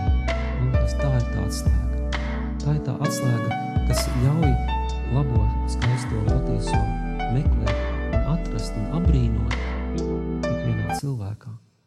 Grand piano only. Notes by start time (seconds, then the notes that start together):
Already playing: F#5
0.28 E5
0.74 D5
1.00 D5
3.04 C#5
3.51 F#5
3.90 D#5
3.97 E5
4.43 F#5
4.68 A5
6.67 A5
6.74 G5
7.19 F#5
7.66 D5
8.12 E5
10.44 D5
10.89 G5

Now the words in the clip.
man liekas, tā ir tā atslēga. Tā ir tā atslēga, kas ļauj labo, skaisto un patieso meklēt un atrast un apbrīnot ikvienā cilvēkā,